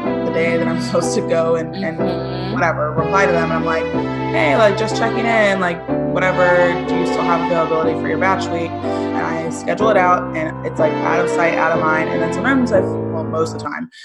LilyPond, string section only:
\new Staff \with { instrumentName = "String section" } { \time 6/8 \key c \major \tempo 4. = 61 << { e'2 r4 | r4. gis'4 b'8 | a'4. g'4 r8 | r8 a'4 a'4. |
f'4. g'4 r8 | r4. a'8 bes'8 c''8 | a'4. r4. | } \\ { <g b>2 r4 | r4. <b d'>4. | e'4. e'4. | r8 <c' fis'>4 <c' fis'>4. |
<b d'>4. <b d'>4. | r4. <d' e'>4. | <c' e'>4. r4. | } >> }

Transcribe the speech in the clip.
the day that I'm supposed to go and, mm-hmm. and whatever, reply to them. And I'm like, hey, like just checking in, like whatever, do you still have availability for your batch week? And I schedule it out and it's like out of sight, out of mind. And then sometimes I, well, most of the time,